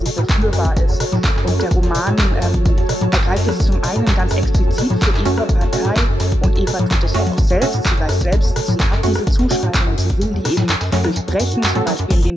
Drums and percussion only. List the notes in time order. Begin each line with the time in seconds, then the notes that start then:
0.06 open hi-hat, tambourine
0.18 closed hi-hat
0.29 kick, snare, clap, closed hi-hat, tambourine
0.42 closed hi-hat
0.53 cross-stick, open hi-hat, tambourine
0.65 kick, closed hi-hat
0.77 kick, closed hi-hat, tambourine
1.00 cross-stick, open hi-hat, tambourine
1.12 closed hi-hat, low conga
1.24 kick, snare, clap, closed hi-hat, tambourine
1.36 snare, clap
1.47 open hi-hat, tambourine
1.60 cross-stick
1.71 kick, closed hi-hat, tambourine
1.83 snare, closed hi-hat
1.95 open hi-hat, tambourine
2.07 closed hi-hat
2.18 kick, snare, clap, closed hi-hat, tambourine
2.42 open hi-hat, tambourine
2.54 kick, closed hi-hat
2.66 kick, closed hi-hat, tambourine
2.78 closed hi-hat
2.89 cross-stick, open hi-hat, tambourine
3.01 closed hi-hat, low conga
3.13 kick, snare, clap, closed hi-hat, tambourine
3.25 snare
3.36 open hi-hat
3.49 cross-stick, closed hi-hat, low conga
3.60 kick, closed hi-hat, tambourine
3.72 closed hi-hat
3.84 open hi-hat, tambourine
3.96 closed hi-hat
4.07 kick, snare, clap, closed hi-hat, tambourine
4.19 closed hi-hat
4.31 cross-stick, open hi-hat, tambourine
4.43 kick, closed hi-hat
4.54 kick, closed hi-hat, tambourine
4.78 cross-stick, open hi-hat, tambourine
4.90 closed hi-hat, low conga
5.02 kick, snare, clap, closed hi-hat, tambourine
5.14 snare, clap
5.25 open hi-hat, tambourine
5.38 cross-stick
5.49 kick, closed hi-hat, tambourine
5.61 snare, closed hi-hat
5.73 open hi-hat, tambourine
5.85 snare, closed hi-hat
5.96 kick, clap, closed hi-hat, tambourine
6.20 snare, open hi-hat, tambourine
6.32 kick, closed hi-hat
6.44 kick, closed hi-hat, tambourine
6.56 closed hi-hat
6.67 cross-stick, open hi-hat, tambourine
6.79 closed hi-hat, low conga
6.91 kick, snare, clap, closed hi-hat, tambourine
7.03 snare
7.14 open hi-hat
7.26 closed hi-hat, low conga
7.38 kick, closed hi-hat, tambourine
7.50 closed hi-hat
7.62 open hi-hat, tambourine
7.74 closed hi-hat
7.85 kick, snare, clap, closed hi-hat, tambourine
7.97 closed hi-hat
8.09 cross-stick, open hi-hat, tambourine
8.21 kick, closed hi-hat
8.32 kick, closed hi-hat, tambourine
8.56 cross-stick, open hi-hat, tambourine
8.68 closed hi-hat, low conga
8.80 kick, snare, clap, closed hi-hat, tambourine
8.92 snare, clap
9.03 open hi-hat, tambourine
9.15 cross-stick
9.27 kick, closed hi-hat, tambourine
9.39 snare, closed hi-hat
9.51 open hi-hat, tambourine
9.63 closed hi-hat
9.74 kick, snare, clap, closed hi-hat, tambourine
9.98 open hi-hat, tambourine
10.10 kick, closed hi-hat
10.21 closed hi-hat, tambourine
10.45 cross-stick, snare, open hi-hat, tambourine
10.57 snare, closed hi-hat, tambourine, low conga
10.69 snare, clap, closed hi-hat, tambourine
10.81 snare, tambourine
10.92 clap, open hi-hat, low conga
11.04 cross-stick, closed hi-hat, low conga
11.16 closed hi-hat, tambourine
11.28 closed hi-hat
11.40 open hi-hat, tambourine
11.52 closed hi-hat
11.63 snare, clap, closed hi-hat, tambourine
11.75 closed hi-hat
11.87 cross-stick, open hi-hat, tambourine
11.99 closed hi-hat
12.10 kick, closed hi-hat, crash, tambourine
12.23 closed hi-hat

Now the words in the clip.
sie verführbar ist. Und der Roman ähm, ergreift jetzt zum einen ganz explizit für Eva Partei und Eva tut es auch selbst. Sie weiß selbst, sie hat diese Zuschreibung und sie will die eben durchbrechen, zum Beispiel indem